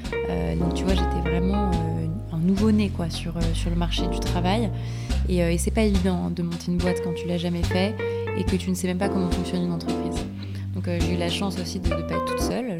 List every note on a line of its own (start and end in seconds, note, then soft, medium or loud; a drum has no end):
0.04 0.86 C#2 medium
0.04 brush sweep soft
0.04 snare soft
0.13 0.88 A#4 medium
0.60 0.85 F3 soft
0.60 0.86 C4 soft
0.60 0.86 C#4 soft
0.60 0.86 D#4 soft
0.60 0.86 G#4 medium
0.88 1.70 C2 medium
0.88 snare soft
0.88 hi-hat pedal soft
0.97 1.20 G#4 medium
1.25 1.48 A#4 medium
1.53 1.94 G#4 medium
1.72 2.54 G#1 medium
1.72 brush sweep soft
1.72 snare soft
2.57 3.38 F1 medium
2.57 snare soft
2.57 hi-hat pedal soft
3.13 snare soft
3.40 4.22 G1 medium
3.40 brush sweep soft
3.40 snare soft
3.97 4.22 G3 soft
3.97 4.22 A#3 soft
3.97 4.23 D4 soft
3.97 4.23 F4 soft
3.97 4.23 A4 medium
4.25 5.07 A#1 medium
4.25 snare soft
4.25 hi-hat pedal soft
5.09 5.91 C2 medium
5.09 brush sweep soft
5.09 snare soft
5.93 6.76 E2 medium
5.93 snare soft
5.93 hi-hat pedal soft
6.51 snare soft
6.78 7.60 F2 medium
6.78 brush sweep soft
6.78 snare soft
6.87 7.63 A#4 medium
7.62 8.44 G2 medium
7.62 snare soft
7.62 hi-hat pedal soft
7.71 7.94 A4 medium
7.99 8.23 A#4 medium
8.27 8.53 A4 medium
8.46 9.28 F2 medium
8.46 brush sweep soft
8.46 snare soft
9.02 9.28 G3 medium
9.02 9.28 C4 soft
9.02 9.28 E4 soft
9.02 9.29 F4 medium
9.02 9.29 A4 medium
9.31 10.13 E2 medium
9.31 snare soft
9.31 hi-hat pedal soft
9.86 10.12 B3 soft
9.86 10.13 D4 soft
9.86 10.13 E4 soft
9.86 10.12 F4 soft
9.86 10.13 A4 soft
9.86 snare soft
10.16 10.98 G2 medium
10.16 brush sweep soft
10.16 snare soft
11.00 11.82 F2 medium
11.00 11.51 F3 soft
11.00 11.51 B3 soft
11.00 11.51 D4 soft
11.00 11.51 E4 soft
11.00 11.51 A4 soft
11.00 snare soft
11.00 hi-hat pedal soft
11.28 snare soft
11.56 snare soft
11.84 12.51 E2 medium
11.84 brush sweep soft
11.84 snare soft
11.91 12.12 D5 medium
12.13 12.40 C5 medium
12.29 12.48 B4 medium
12.40 12.51 B3 medium
12.40 12.51 D4 medium
12.40 12.51 E4 medium
12.40 12.51 F4 medium
12.40 12.51 G4 medium
12.40 kick soft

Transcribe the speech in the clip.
Euh, donc tu vois, j'étais vraiment euh, un nouveau-né quoi sur, euh, sur le marché du travail. Et, et c'est pas évident hein, de monter une boîte quand tu l'as jamais fait et que tu ne sais même pas comment fonctionne une entreprise. Donc j'ai eu la chance aussi de ne pas être toute seule.